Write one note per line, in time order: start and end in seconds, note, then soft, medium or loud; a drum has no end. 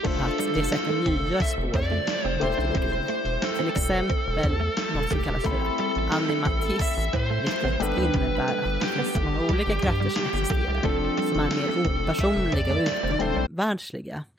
0.03 0.30 F1 loud
0.03 2.36 A3 medium
0.03 0.15 A3 medium
0.03 2.37 D4 medium
0.03 2.37 F4 medium
0.03 0.39 A4 medium
0.03 2.37 C5 medium
0.03 kick loud
0.03 closed hi-hat medium
0.03 crash medium
0.22 muted clean electric guitar stroke soft
0.38 0.49 G3 medium
0.38 1.37 A4 medium
0.38 closed hi-hat medium
0.55 0.68 F1 medium
0.55 closed hi-hat soft
0.72 muted clean electric guitar stroke soft
0.72 snare medium
0.72 closed hi-hat medium
0.89 1.00 A3 medium
1.06 1.31 F1 medium
1.06 1.17 C4 medium
1.06 kick medium
1.06 closed hi-hat medium
1.40 1.51 E5 medium
1.40 muted clean electric guitar stroke soft
1.40 kick medium
1.40 closed hi-hat medium
1.57 1.69 F1 medium
1.74 1.99 F2 loud
1.74 1.84 C4 medium
1.74 2.27 D5 medium
1.74 kick medium
1.74 closed hi-hat medium
1.91 2.01 A3 medium
2.07 snare loud
2.07 closed hi-hat medium
2.24 2.37 F1 medium
2.24 2.35 C4 medium
2.24 2.43 C5 medium
2.40 2.54 E1 medium
2.40 5.06 A3 medium
2.40 5.06 E4 medium
2.40 5.07 G4 medium
2.40 5.07 C5 medium
2.40 2.74 C5 medium
2.40 muted clean electric guitar stroke soft
2.40 closed hi-hat medium
2.58 2.71 B1 medium
2.58 2.68 D4 medium
2.75 3.00 E1 loud
2.75 2.85 C4 medium
2.75 3.44 C5 medium
2.75 kick loud
2.75 closed hi-hat medium
2.92 muted clean electric guitar stroke soft
3.08 3.19 A3 medium
3.08 closed hi-hat medium
3.25 3.38 E1 medium
3.25 closed hi-hat soft
3.42 5.17 A4 medium
3.42 muted clean electric guitar stroke soft
3.42 snare loud
3.42 closed hi-hat medium
3.59 3.69 C4 medium
3.76 4.01 E1 medium
3.76 3.86 D4 medium
3.76 kick medium
3.76 closed hi-hat medium
4.10 4.20 C4 medium
4.10 kick medium
4.10 closed hi-hat medium
4.26 4.39 E1 medium
4.43 4.69 E2 loud
4.43 muted clean electric guitar stroke soft
4.43 kick medium
4.43 closed hi-hat medium
4.60 4.70 A3 medium
4.77 snare loud
4.77 closed hi-hat medium
4.94 5.06 E1 medium
5.10 5.23 F1 medium
5.10 5.21 A3 medium
5.10 5.43 G4 medium
5.10 kick medium
5.10 closed hi-hat medium
5.28 5.40 E1 medium
5.44 5.70 A1 loud
5.44 7.76 A3 medium
5.44 5.55 A3 medium
5.44 7.76 C4 medium
5.44 7.77 E4 medium
5.44 5.77 A4 medium
5.44 7.77 B5 medium
5.44 kick loud
5.44 closed hi-hat medium
5.61 muted clean electric guitar stroke soft
5.78 5.89 G3 medium
5.78 6.76 A4 medium
5.78 closed hi-hat medium
5.95 6.08 A1 medium
5.95 closed hi-hat soft
6.12 muted clean electric guitar stroke soft
6.12 snare loud
6.12 closed hi-hat medium
6.29 6.39 A3 medium
6.45 6.71 A1 medium
6.45 6.56 C4 medium
6.45 kick medium
6.45 closed hi-hat medium
6.79 7.15 E5 medium
6.79 muted clean electric guitar stroke soft
6.79 kick medium
6.79 closed hi-hat medium
6.97 7.09 A1 medium
7.13 7.38 A2 loud
7.13 7.24 C4 medium
7.13 7.82 C5 medium
7.13 kick medium
7.13 closed hi-hat medium
7.30 7.40 A3 medium
7.46 snare loud
7.46 closed hi-hat medium
7.64 7.76 A1 medium
7.64 7.74 B3 medium
7.80 7.93 G1 medium
7.80 10.46 G3 medium
7.80 10.46 B3 medium
7.80 10.46 D4 medium
7.80 10.47 A4 medium
7.80 8.13 B4 medium
7.80 muted clean electric guitar stroke soft
7.80 closed hi-hat medium
7.97 8.10 D2 medium
7.97 8.08 D4 medium
8.14 8.39 G1 loud
8.14 8.25 G3 medium
8.14 8.79 B4 medium
8.14 kick loud
8.14 closed hi-hat medium
8.31 muted clean electric guitar stroke soft
8.48 8.59 A3 medium
8.48 closed hi-hat medium
8.65 8.77 G1 medium
8.81 10.50 G4 medium
8.81 muted clean electric guitar stroke soft
8.81 snare loud
8.81 closed hi-hat medium
8.98 9.09 B3 medium
9.15 9.40 G1 loud
9.15 9.26 A3 medium
9.15 kick medium
9.15 closed hi-hat medium
9.49 9.60 G3 medium
9.49 kick medium
9.49 closed hi-hat medium
9.66 9.79 G1 medium
9.82 10.08 G2 loud
9.82 muted clean electric guitar stroke soft
9.82 kick medium
9.82 closed hi-hat medium
10.00 10.10 G3 medium
10.16 snare loud
10.16 closed hi-hat medium
10.33 10.46 G1 medium
10.50 10.63 B1 medium
10.50 10.61 A3 medium
10.50 10.86 G4 medium
10.50 kick medium
10.50 closed hi-hat medium
10.67 10.80 C2 medium
10.83 11.09 F1 loud
10.83 13.15 F3 medium
10.83 10.94 A3 medium
10.83 13.16 C4 medium
10.83 13.16 D4 medium
10.83 11.16 A4 medium
10.83 13.16 A4 medium
10.83 kick loud
10.83 closed hi-hat medium
11.01 muted clean electric guitar stroke soft
11.17 11.28 G3 medium
11.17 12.23 A4 medium
11.17 closed hi-hat medium
11.35 11.47 F1 medium
11.35 closed hi-hat soft
11.51 muted clean electric guitar stroke soft
11.51 snare loud
11.51 closed hi-hat medium
11.68 11.79 A3 medium
11.85 12.10 F1 medium
11.85 11.95 C4 medium
11.85 kick medium
11.85 closed hi-hat medium
12.19 12.54 E5 medium
12.19 muted clean electric guitar stroke soft
12.19 kick medium
12.19 closed hi-hat medium
12.35 12.48 F1 medium
12.52 12.78 F2 loud
12.52 12.63 C4 medium
12.52 13.23 D5 medium
12.52 kick medium
12.52 closed hi-hat medium
12.70 12.80 A3 medium
12.86 snare loud
12.86 closed hi-hat medium
13.03 13.16 F1 medium
13.03 13.14 C4 medium
13.19 13.32 E1 medium
13.19 13.47 G3 medium
13.19 13.47 C4 medium
13.19 13.47 E4 medium
13.19 13.47 A4 medium
13.19 13.47 C5 medium
13.19 muted clean electric guitar stroke soft
13.19 closed hi-hat medium
13.36 13.47 B1 medium
13.36 13.47 D4 medium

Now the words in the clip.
Att det sätter nya spår i mytologin. Till exempel något som kallas för animatism, vilket innebär att det finns många olika krafter som existerar, som är mer opersonliga och utomvärldsliga.